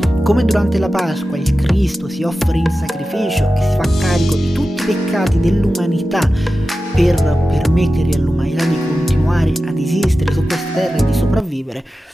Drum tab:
CC |----------------|x---------------|----------------|
HH |x-x-x-x-x-x-x-x-|x-x-x-x-x-x-x-x-|x-x-x-x-x-x-x-x-|
CP |----------------|----x-------x---|----x-------x---|
SD |----r------rr---|-----------r----|-----------r----|
BD |o------o--o-----|o-----o---o-----|o---------o-----|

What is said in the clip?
Come durante la Pasqua il Cristo si offre in sacrificio e si fa carico di tutti i peccati dell'umanità per permettere all'umanità di continuare ad esistere su questa terra e di sopravvivere,